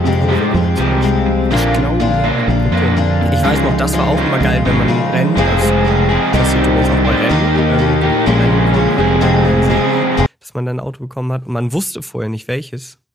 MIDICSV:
0, 0, Header, 1, 4, 480
1, 0, Start_track
1, 0, Key_signature, -4, "minor"
1, 0, Tempo, 481928
1, 1507, Time_signature, 4, 2, 24, 8
1, 10221, End_track
2, 0, Start_track
2, 0, Title_t, "Twelve-string acoustic guitar"
2, 0, Program_c, 0, 25
2, 52, Note_on_c, 0, 41, 76
2, 59, Note_on_c, 0, 48, 80
2, 64, Note_on_c, 0, 53, 76
2, 64, Note_on_c, 0, 56, 76
2, 67, Note_on_c, 0, 60, 86
2, 71, Note_on_c, 0, 67, 84
2, 287, Note_off_c, 0, 67, 0
2, 297, Note_off_c, 0, 41, 0
2, 299, Note_on_c, 0, 67, 57
2, 301, Note_off_c, 0, 48, 0
2, 301, Note_off_c, 0, 60, 0
2, 303, Note_off_c, 0, 53, 0
2, 303, Note_off_c, 0, 56, 0
2, 313, Note_on_c, 0, 60, 52
2, 325, Note_on_c, 0, 56, 50
2, 327, Note_on_c, 0, 53, 48
2, 529, Note_off_c, 0, 53, 0
2, 539, Note_off_c, 0, 56, 0
2, 541, Note_off_c, 0, 67, 0
2, 541, Note_on_c, 0, 53, 58
2, 548, Note_off_c, 0, 60, 0
2, 551, Note_on_c, 0, 56, 62
2, 562, Note_on_c, 0, 60, 60
2, 567, Note_on_c, 0, 67, 63
2, 783, Note_off_c, 0, 53, 0
2, 783, Note_off_c, 0, 67, 0
2, 788, Note_off_c, 0, 56, 0
2, 789, Note_off_c, 0, 60, 0
2, 795, Note_on_c, 0, 67, 54
2, 801, Note_on_c, 0, 60, 50
2, 814, Note_on_c, 0, 56, 51
2, 818, Note_on_c, 0, 53, 46
2, 1017, Note_off_c, 0, 53, 0
2, 1017, Note_off_c, 0, 56, 0
2, 1019, Note_on_c, 0, 41, 79
2, 1021, Note_on_c, 0, 48, 77
2, 1024, Note_off_c, 0, 67, 0
2, 1025, Note_off_c, 0, 60, 0
2, 1029, Note_on_c, 0, 53, 68
2, 1029, Note_on_c, 0, 56, 73
2, 1036, Note_on_c, 0, 67, 81
2, 1037, Note_on_c, 0, 60, 82
2, 1498, Note_off_c, 0, 48, 0
2, 1502, Note_on_c, 0, 46, 78
2, 1504, Note_off_c, 0, 41, 0
2, 1504, Note_off_c, 0, 53, 0
2, 1506, Note_off_c, 0, 56, 0
2, 1508, Note_on_c, 0, 53, 85
2, 1510, Note_on_c, 0, 58, 80
2, 1513, Note_off_c, 0, 67, 0
2, 1514, Note_off_c, 0, 60, 0
2, 1519, Note_on_c, 0, 62, 84
2, 1522, Note_on_c, 0, 65, 85
2, 1732, Note_off_c, 0, 65, 0
2, 1744, Note_on_c, 0, 65, 49
2, 1746, Note_off_c, 0, 46, 0
2, 1749, Note_off_c, 0, 53, 0
2, 1749, Note_off_c, 0, 62, 0
2, 1750, Note_off_c, 0, 58, 0
2, 1761, Note_on_c, 0, 62, 51
2, 1774, Note_on_c, 0, 58, 43
2, 1988, Note_off_c, 0, 65, 0
2, 1990, Note_on_c, 0, 46, 77
2, 1991, Note_off_c, 0, 62, 0
2, 1991, Note_on_c, 0, 53, 90
2, 1993, Note_off_c, 0, 58, 0
2, 2003, Note_on_c, 0, 62, 88
2, 2005, Note_on_c, 0, 58, 80
2, 2008, Note_on_c, 0, 65, 86
2, 2216, Note_off_c, 0, 65, 0
2, 2227, Note_on_c, 0, 65, 57
2, 2230, Note_off_c, 0, 62, 0
2, 2231, Note_off_c, 0, 46, 0
2, 2232, Note_off_c, 0, 53, 0
2, 2239, Note_off_c, 0, 58, 0
2, 2242, Note_on_c, 0, 62, 52
2, 2259, Note_on_c, 0, 58, 49
2, 2471, Note_off_c, 0, 65, 0
2, 2472, Note_off_c, 0, 58, 0
2, 2472, Note_on_c, 0, 53, 56
2, 2478, Note_off_c, 0, 62, 0
2, 2484, Note_on_c, 0, 58, 65
2, 2494, Note_on_c, 0, 62, 65
2, 2499, Note_on_c, 0, 65, 62
2, 2697, Note_off_c, 0, 65, 0
2, 2709, Note_on_c, 0, 65, 57
2, 2713, Note_off_c, 0, 53, 0
2, 2717, Note_off_c, 0, 62, 0
2, 2720, Note_off_c, 0, 58, 0
2, 2729, Note_on_c, 0, 62, 49
2, 2740, Note_on_c, 0, 58, 45
2, 2951, Note_off_c, 0, 58, 0
2, 2952, Note_off_c, 0, 62, 0
2, 2953, Note_off_c, 0, 65, 0
2, 2954, Note_on_c, 0, 46, 75
2, 2957, Note_on_c, 0, 53, 68
2, 2963, Note_on_c, 0, 58, 80
2, 2964, Note_on_c, 0, 62, 83
2, 2972, Note_on_c, 0, 65, 80
2, 3414, Note_off_c, 0, 46, 0
2, 3418, Note_on_c, 0, 49, 74
2, 3421, Note_off_c, 0, 53, 0
2, 3425, Note_on_c, 0, 53, 82
2, 3429, Note_off_c, 0, 58, 0
2, 3431, Note_off_c, 0, 62, 0
2, 3433, Note_off_c, 0, 65, 0
2, 3433, Note_on_c, 0, 56, 85
2, 3435, Note_on_c, 0, 63, 83
2, 3437, Note_on_c, 0, 65, 81
2, 3661, Note_off_c, 0, 65, 0
2, 3669, Note_off_c, 0, 49, 0
2, 3672, Note_off_c, 0, 53, 0
2, 3673, Note_on_c, 0, 65, 57
2, 3676, Note_off_c, 0, 56, 0
2, 3677, Note_off_c, 0, 63, 0
2, 3690, Note_on_c, 0, 63, 48
2, 3700, Note_on_c, 0, 56, 43
2, 3909, Note_off_c, 0, 56, 0
2, 3911, Note_on_c, 0, 49, 83
2, 3915, Note_off_c, 0, 63, 0
2, 3915, Note_on_c, 0, 53, 78
2, 3916, Note_off_c, 0, 65, 0
2, 3921, Note_on_c, 0, 56, 85
2, 3927, Note_on_c, 0, 63, 90
2, 3934, Note_on_c, 0, 65, 85
2, 4137, Note_off_c, 0, 65, 0
2, 4149, Note_off_c, 0, 63, 0
2, 4149, Note_on_c, 0, 65, 55
2, 4156, Note_off_c, 0, 49, 0
2, 4158, Note_off_c, 0, 53, 0
2, 4160, Note_on_c, 0, 63, 52
2, 4161, Note_off_c, 0, 56, 0
2, 4176, Note_on_c, 0, 56, 47
2, 4384, Note_on_c, 0, 53, 58
2, 4388, Note_off_c, 0, 56, 0
2, 4395, Note_off_c, 0, 65, 0
2, 4398, Note_off_c, 0, 63, 0
2, 4400, Note_on_c, 0, 56, 62
2, 4410, Note_on_c, 0, 63, 60
2, 4415, Note_on_c, 0, 65, 67
2, 4620, Note_off_c, 0, 65, 0
2, 4632, Note_off_c, 0, 53, 0
2, 4632, Note_on_c, 0, 65, 52
2, 4633, Note_off_c, 0, 63, 0
2, 4641, Note_off_c, 0, 56, 0
2, 4645, Note_on_c, 0, 63, 46
2, 4656, Note_on_c, 0, 56, 42
2, 4862, Note_off_c, 0, 56, 0
2, 4862, Note_on_c, 0, 49, 76
2, 4865, Note_off_c, 0, 63, 0
2, 4871, Note_on_c, 0, 53, 67
2, 4874, Note_off_c, 0, 65, 0
2, 4874, Note_on_c, 0, 56, 73
2, 4877, Note_on_c, 0, 63, 80
2, 4886, Note_on_c, 0, 65, 79
2, 5346, Note_off_c, 0, 56, 0
2, 5347, Note_on_c, 0, 41, 87
2, 5349, Note_off_c, 0, 53, 0
2, 5351, Note_off_c, 0, 49, 0
2, 5357, Note_on_c, 0, 48, 93
2, 5358, Note_on_c, 0, 56, 85
2, 5359, Note_off_c, 0, 63, 0
2, 5361, Note_on_c, 0, 53, 86
2, 5364, Note_off_c, 0, 65, 0
2, 5367, Note_on_c, 0, 60, 91
2, 5370, Note_on_c, 0, 68, 88
2, 5576, Note_off_c, 0, 68, 0
2, 5583, Note_off_c, 0, 60, 0
2, 5588, Note_on_c, 0, 68, 57
2, 5593, Note_off_c, 0, 56, 0
2, 5594, Note_off_c, 0, 41, 0
2, 5595, Note_on_c, 0, 60, 61
2, 5599, Note_off_c, 0, 48, 0
2, 5601, Note_off_c, 0, 53, 0
2, 5604, Note_on_c, 0, 56, 56
2, 5618, Note_on_c, 0, 53, 47
2, 5812, Note_off_c, 0, 53, 0
2, 5824, Note_on_c, 0, 53, 73
2, 5827, Note_off_c, 0, 56, 0
2, 5834, Note_off_c, 0, 68, 0
2, 5837, Note_off_c, 0, 60, 0
2, 5839, Note_on_c, 0, 56, 73
2, 5850, Note_on_c, 0, 60, 75
2, 5854, Note_on_c, 0, 68, 77
2, 6052, Note_off_c, 0, 68, 0
2, 6064, Note_on_c, 0, 68, 53
2, 6066, Note_off_c, 0, 60, 0
2, 6072, Note_off_c, 0, 53, 0
2, 6076, Note_off_c, 0, 56, 0
2, 6077, Note_on_c, 0, 60, 58
2, 6088, Note_on_c, 0, 56, 49
2, 6091, Note_on_c, 0, 53, 47
2, 6301, Note_off_c, 0, 60, 0
2, 6305, Note_off_c, 0, 53, 0
2, 6306, Note_on_c, 0, 48, 84
2, 6309, Note_off_c, 0, 56, 0
2, 6309, Note_on_c, 0, 51, 92
2, 6311, Note_off_c, 0, 68, 0
2, 6313, Note_on_c, 0, 60, 91
2, 6320, Note_on_c, 0, 63, 100
2, 6328, Note_on_c, 0, 67, 100
2, 6781, Note_off_c, 0, 51, 0
2, 6791, Note_off_c, 0, 48, 0
2, 6792, Note_off_c, 0, 60, 0
2, 6793, Note_on_c, 0, 51, 69
2, 6798, Note_off_c, 0, 63, 0
2, 6802, Note_off_c, 0, 67, 0
2, 6804, Note_on_c, 0, 60, 69
2, 6813, Note_on_c, 0, 63, 65
2, 6819, Note_on_c, 0, 67, 66
2, 7252, Note_off_c, 0, 51, 0
2, 7264, Note_on_c, 0, 51, 89
2, 7269, Note_off_c, 0, 63, 0
2, 7272, Note_off_c, 0, 60, 0
2, 7274, Note_off_c, 0, 67, 0
2, 7276, Note_on_c, 0, 58, 86
2, 7281, Note_on_c, 0, 63, 96
2, 7286, Note_on_c, 0, 67, 92
2, 7508, Note_off_c, 0, 51, 0
2, 7511, Note_off_c, 0, 67, 0
2, 7514, Note_off_c, 0, 58, 0
2, 7517, Note_off_c, 0, 63, 0
2, 7523, Note_on_c, 0, 67, 59
2, 7545, Note_on_c, 0, 63, 55
2, 7554, Note_on_c, 0, 58, 47
2, 7745, Note_off_c, 0, 58, 0
2, 7753, Note_off_c, 0, 63, 0
2, 7753, Note_on_c, 0, 51, 70
2, 7757, Note_off_c, 0, 67, 0
2, 7757, Note_on_c, 0, 58, 72
2, 7765, Note_on_c, 0, 63, 73
2, 7782, Note_on_c, 0, 67, 70
2, 8229, Note_on_c, 0, 46, 91
2, 8230, Note_off_c, 0, 51, 0
2, 8232, Note_off_c, 0, 58, 0
2, 8236, Note_off_c, 0, 63, 0
2, 8237, Note_on_c, 0, 53, 87
2, 8241, Note_on_c, 0, 56, 97
2, 8242, Note_on_c, 0, 61, 100
2, 8245, Note_off_c, 0, 67, 0
2, 8251, Note_on_c, 0, 68, 90
2, 8688, Note_off_c, 0, 53, 0
2, 8700, Note_on_c, 0, 53, 66
2, 8705, Note_off_c, 0, 56, 0
2, 8707, Note_off_c, 0, 46, 0
2, 8709, Note_off_c, 0, 61, 0
2, 8709, Note_on_c, 0, 56, 72
2, 8721, Note_on_c, 0, 61, 68
2, 8724, Note_off_c, 0, 68, 0
2, 8728, Note_on_c, 0, 68, 75
2, 8933, Note_off_c, 0, 68, 0
2, 8942, Note_off_c, 0, 53, 0
2, 8944, Note_on_c, 0, 68, 59
2, 8946, Note_off_c, 0, 56, 0
2, 8952, Note_off_c, 0, 61, 0
2, 8958, Note_on_c, 0, 60, 49
2, 8967, Note_on_c, 0, 56, 53
2, 8978, Note_on_c, 0, 53, 44
2, 9162, Note_off_c, 0, 53, 0
2, 9171, Note_off_c, 0, 56, 0
2, 9171, Note_off_c, 0, 60, 0
2, 9172, Note_on_c, 0, 41, 90
2, 9174, Note_on_c, 0, 53, 93
2, 9175, Note_on_c, 0, 48, 89
2, 9180, Note_off_c, 0, 68, 0
2, 9183, Note_on_c, 0, 56, 90
2, 9183, Note_on_c, 0, 60, 101
2, 9191, Note_on_c, 0, 68, 97
2, 9395, Note_off_c, 0, 68, 0
2, 9407, Note_on_c, 0, 68, 67
2, 9408, Note_off_c, 0, 60, 0
2, 9416, Note_off_c, 0, 41, 0
2, 9417, Note_off_c, 0, 56, 0
2, 9418, Note_off_c, 0, 48, 0
2, 9418, Note_off_c, 0, 53, 0
2, 9420, Note_on_c, 0, 60, 59
2, 9429, Note_on_c, 0, 56, 53
2, 9437, Note_on_c, 0, 53, 46
2, 9625, Note_off_c, 0, 53, 0
2, 9637, Note_on_c, 0, 53, 69
2, 9646, Note_off_c, 0, 56, 0
2, 9651, Note_off_c, 0, 60, 0
2, 9653, Note_off_c, 0, 68, 0
2, 9658, Note_on_c, 0, 56, 71
2, 9663, Note_on_c, 0, 60, 73
2, 9672, Note_on_c, 0, 68, 82
2, 10126, Note_off_c, 0, 53, 0
2, 10131, Note_on_c, 0, 41, 81
2, 10132, Note_on_c, 0, 48, 92
2, 10137, Note_off_c, 0, 56, 0
2, 10140, Note_on_c, 0, 53, 95
2, 10141, Note_off_c, 0, 60, 0
2, 10141, Note_on_c, 0, 56, 90
2, 10145, Note_on_c, 0, 60, 92
2, 10151, Note_off_c, 0, 68, 0
2, 10155, Note_on_c, 0, 68, 101
2, 10221, Note_off_c, 0, 41, 0
2, 10221, Note_off_c, 0, 48, 0
2, 10221, Note_off_c, 0, 53, 0
2, 10221, Note_off_c, 0, 56, 0
2, 10221, Note_off_c, 0, 60, 0
2, 10221, Note_off_c, 0, 68, 0
2, 10221, End_track
3, 0, Start_track
3, 0, Title_t, "Overdriven electric guitar"
3, 0, Program_c, 1, 29
3, 40, Note_on_c, 1, 41, 64
3, 44, Note_on_c, 1, 48, 73
3, 267, Note_off_c, 1, 41, 0
3, 269, Note_off_c, 1, 48, 0
3, 277, Note_on_c, 1, 41, 74
3, 283, Note_on_c, 1, 48, 85
3, 287, Note_on_c, 1, 53, 92
3, 516, Note_off_c, 1, 41, 0
3, 519, Note_off_c, 1, 48, 0
3, 521, Note_off_c, 1, 53, 0
3, 532, Note_on_c, 1, 41, 66
3, 534, Note_on_c, 1, 48, 75
3, 754, Note_off_c, 1, 41, 0
3, 756, Note_off_c, 1, 48, 0
3, 765, Note_on_c, 1, 41, 80
3, 767, Note_on_c, 1, 48, 90
3, 774, Note_on_c, 1, 53, 87
3, 1001, Note_off_c, 1, 41, 0
3, 1002, Note_off_c, 1, 48, 0
3, 1005, Note_off_c, 1, 53, 0
3, 1020, Note_on_c, 1, 41, 60
3, 1022, Note_on_c, 1, 48, 69
3, 1239, Note_off_c, 1, 41, 0
3, 1241, Note_off_c, 1, 48, 0
3, 1259, Note_on_c, 1, 41, 60
3, 1262, Note_on_c, 1, 48, 64
3, 1480, Note_off_c, 1, 41, 0
3, 1481, Note_off_c, 1, 48, 0
3, 1503, Note_on_c, 1, 46, 84
3, 1507, Note_on_c, 1, 50, 94
3, 1514, Note_on_c, 1, 58, 94
3, 1732, Note_off_c, 1, 46, 0
3, 1734, Note_off_c, 1, 50, 0
3, 1737, Note_off_c, 1, 58, 0
3, 1755, Note_on_c, 1, 46, 58
3, 1757, Note_on_c, 1, 50, 65
3, 1969, Note_off_c, 1, 46, 0
3, 1970, Note_off_c, 1, 50, 0
3, 1993, Note_on_c, 1, 46, 65
3, 1998, Note_on_c, 1, 50, 68
3, 2209, Note_off_c, 1, 46, 0
3, 2211, Note_off_c, 1, 50, 0
3, 2230, Note_on_c, 1, 46, 87
3, 2238, Note_on_c, 1, 50, 89
3, 2243, Note_on_c, 1, 58, 88
3, 2458, Note_off_c, 1, 46, 0
3, 2459, Note_off_c, 1, 50, 0
3, 2464, Note_off_c, 1, 58, 0
3, 2471, Note_on_c, 1, 50, 70
3, 2476, Note_on_c, 1, 46, 62
3, 2689, Note_off_c, 1, 50, 0
3, 2691, Note_off_c, 1, 46, 0
3, 2709, Note_on_c, 1, 46, 85
3, 2714, Note_on_c, 1, 50, 93
3, 2721, Note_on_c, 1, 58, 96
3, 2938, Note_off_c, 1, 46, 0
3, 2941, Note_off_c, 1, 50, 0
3, 2944, Note_off_c, 1, 58, 0
3, 2949, Note_on_c, 1, 46, 63
3, 2953, Note_on_c, 1, 50, 75
3, 3169, Note_off_c, 1, 46, 0
3, 3171, Note_off_c, 1, 50, 0
3, 3199, Note_on_c, 1, 50, 63
3, 3200, Note_on_c, 1, 46, 63
3, 3414, Note_off_c, 1, 50, 0
3, 3415, Note_off_c, 1, 46, 0
3, 3425, Note_on_c, 1, 49, 83
3, 3432, Note_on_c, 1, 53, 88
3, 3440, Note_on_c, 1, 56, 85
3, 3658, Note_off_c, 1, 49, 0
3, 3661, Note_off_c, 1, 53, 0
3, 3665, Note_off_c, 1, 56, 0
3, 3673, Note_on_c, 1, 49, 57
3, 3674, Note_on_c, 1, 53, 67
3, 3892, Note_off_c, 1, 49, 0
3, 3893, Note_off_c, 1, 53, 0
3, 3926, Note_on_c, 1, 53, 72
3, 3928, Note_on_c, 1, 49, 62
3, 4139, Note_off_c, 1, 53, 0
3, 4140, Note_off_c, 1, 49, 0
3, 4160, Note_on_c, 1, 49, 85
3, 4160, Note_on_c, 1, 53, 88
3, 4168, Note_on_c, 1, 56, 90
3, 4386, Note_off_c, 1, 49, 0
3, 4386, Note_off_c, 1, 53, 0
3, 4390, Note_off_c, 1, 56, 0
3, 4396, Note_on_c, 1, 49, 69
3, 4396, Note_on_c, 1, 53, 74
3, 4615, Note_off_c, 1, 49, 0
3, 4615, Note_off_c, 1, 53, 0
3, 4642, Note_on_c, 1, 49, 81
3, 4645, Note_on_c, 1, 53, 89
3, 4651, Note_on_c, 1, 56, 90
3, 4853, Note_off_c, 1, 49, 0
3, 4857, Note_off_c, 1, 53, 0
3, 4865, Note_on_c, 1, 49, 65
3, 4869, Note_on_c, 1, 53, 63
3, 4872, Note_off_c, 1, 56, 0
3, 5089, Note_off_c, 1, 49, 0
3, 5091, Note_off_c, 1, 53, 0
3, 5109, Note_on_c, 1, 49, 55
3, 5113, Note_on_c, 1, 53, 69
3, 5331, Note_off_c, 1, 49, 0
3, 5333, Note_off_c, 1, 53, 0
3, 5336, Note_on_c, 1, 41, 92
3, 5341, Note_on_c, 1, 48, 94
3, 5350, Note_on_c, 1, 53, 98
3, 5358, Note_on_c, 1, 56, 96
3, 5358, Note_on_c, 1, 60, 97
3, 5366, Note_on_c, 1, 68, 104
3, 6049, Note_off_c, 1, 68, 0
3, 6053, Note_off_c, 1, 41, 0
3, 6055, Note_off_c, 1, 48, 0
3, 6057, Note_off_c, 1, 60, 0
3, 6060, Note_off_c, 1, 53, 0
3, 6061, Note_on_c, 1, 68, 86
3, 6064, Note_off_c, 1, 56, 0
3, 6069, Note_on_c, 1, 60, 80
3, 6075, Note_on_c, 1, 56, 83
3, 6082, Note_on_c, 1, 48, 75
3, 6082, Note_on_c, 1, 53, 76
3, 6089, Note_on_c, 1, 41, 72
3, 6292, Note_off_c, 1, 48, 0
3, 6296, Note_off_c, 1, 68, 0
3, 6300, Note_off_c, 1, 60, 0
3, 6302, Note_off_c, 1, 56, 0
3, 6303, Note_off_c, 1, 53, 0
3, 6304, Note_on_c, 1, 48, 83
3, 6307, Note_on_c, 1, 51, 93
3, 6310, Note_off_c, 1, 41, 0
3, 6314, Note_on_c, 1, 55, 92
3, 6323, Note_on_c, 1, 60, 93
3, 6327, Note_on_c, 1, 67, 92
3, 7004, Note_off_c, 1, 67, 0
3, 7007, Note_off_c, 1, 60, 0
3, 7014, Note_off_c, 1, 48, 0
3, 7016, Note_off_c, 1, 51, 0
3, 7016, Note_on_c, 1, 67, 78
3, 7019, Note_off_c, 1, 55, 0
3, 7019, Note_on_c, 1, 60, 83
3, 7030, Note_on_c, 1, 55, 84
3, 7035, Note_on_c, 1, 51, 81
3, 7040, Note_on_c, 1, 48, 75
3, 7250, Note_off_c, 1, 67, 0
3, 7252, Note_off_c, 1, 60, 0
3, 7255, Note_off_c, 1, 51, 0
3, 7258, Note_off_c, 1, 55, 0
3, 7263, Note_off_c, 1, 48, 0
3, 7267, Note_on_c, 1, 51, 97
3, 7278, Note_on_c, 1, 58, 88
3, 7287, Note_on_c, 1, 63, 105
3, 7296, Note_on_c, 1, 67, 101
3, 7973, Note_off_c, 1, 51, 0
3, 7973, Note_off_c, 1, 67, 0
3, 7979, Note_off_c, 1, 58, 0
3, 7983, Note_off_c, 1, 63, 0
3, 7985, Note_on_c, 1, 67, 90
3, 8000, Note_on_c, 1, 63, 84
3, 8007, Note_on_c, 1, 58, 76
3, 8018, Note_on_c, 1, 51, 69
3, 8212, Note_off_c, 1, 67, 0
3, 8220, Note_off_c, 1, 63, 0
3, 8223, Note_off_c, 1, 58, 0
3, 8223, Note_on_c, 1, 46, 93
3, 8228, Note_off_c, 1, 51, 0
3, 8232, Note_on_c, 1, 53, 84
3, 8243, Note_on_c, 1, 58, 91
3, 8243, Note_on_c, 1, 61, 99
3, 8250, Note_on_c, 1, 65, 104
3, 8928, Note_off_c, 1, 46, 0
3, 8932, Note_off_c, 1, 53, 0
3, 8934, Note_on_c, 1, 41, 87
3, 8938, Note_off_c, 1, 58, 0
3, 8938, Note_off_c, 1, 61, 0
3, 8942, Note_off_c, 1, 65, 0
3, 8944, Note_on_c, 1, 48, 93
3, 8951, Note_on_c, 1, 53, 96
3, 8956, Note_on_c, 1, 56, 96
3, 8962, Note_on_c, 1, 68, 92
3, 8964, Note_on_c, 1, 60, 91
3, 9641, Note_off_c, 1, 41, 0
3, 9646, Note_off_c, 1, 48, 0
3, 9647, Note_off_c, 1, 53, 0
3, 9652, Note_on_c, 1, 41, 75
3, 9659, Note_on_c, 1, 48, 74
3, 9659, Note_on_c, 1, 53, 76
3, 9666, Note_off_c, 1, 56, 0
3, 9670, Note_on_c, 1, 56, 84
3, 9672, Note_off_c, 1, 60, 0
3, 9676, Note_off_c, 1, 68, 0
3, 9676, Note_on_c, 1, 60, 89
3, 9680, Note_on_c, 1, 68, 84
3, 10221, Note_off_c, 1, 41, 0
3, 10221, Note_off_c, 1, 48, 0
3, 10221, Note_off_c, 1, 53, 0
3, 10221, Note_off_c, 1, 56, 0
3, 10221, Note_off_c, 1, 60, 0
3, 10221, Note_off_c, 1, 68, 0
3, 10221, End_track
4, 0, Start_track
4, 0, Title_t, "Fingered electric bass"
4, 0, Program_c, 2, 33
4, 0, Note_on_c, 2, 41, 89
4, 370, Note_off_c, 2, 41, 0
4, 539, Note_on_c, 2, 41, 93
4, 739, Note_off_c, 2, 41, 0
4, 784, Note_on_c, 2, 36, 86
4, 1501, Note_off_c, 2, 36, 0
4, 1501, Note_on_c, 2, 34, 89
4, 2299, Note_off_c, 2, 34, 0
4, 2466, Note_on_c, 2, 34, 97
4, 2668, Note_off_c, 2, 34, 0
4, 2699, Note_on_c, 2, 41, 83
4, 3423, Note_off_c, 2, 41, 0
4, 3423, Note_on_c, 2, 37, 87
4, 4222, Note_off_c, 2, 37, 0
4, 4387, Note_on_c, 2, 37, 96
4, 4591, Note_off_c, 2, 37, 0
4, 4628, Note_on_c, 2, 32, 84
4, 4831, Note_off_c, 2, 32, 0
4, 5347, Note_on_c, 2, 29, 92
4, 6142, Note_off_c, 2, 29, 0
4, 6311, Note_on_c, 2, 36, 108
4, 7102, Note_off_c, 2, 36, 0
4, 7275, Note_on_c, 2, 39, 98
4, 8061, Note_off_c, 2, 39, 0
4, 8239, Note_on_c, 2, 34, 106
4, 8825, Note_off_c, 2, 34, 0
4, 8948, Note_on_c, 2, 29, 92
4, 9733, Note_off_c, 2, 29, 0
4, 10142, Note_on_c, 2, 29, 114
4, 10221, Note_off_c, 2, 29, 0
4, 10221, End_track
0, 0, End_of_file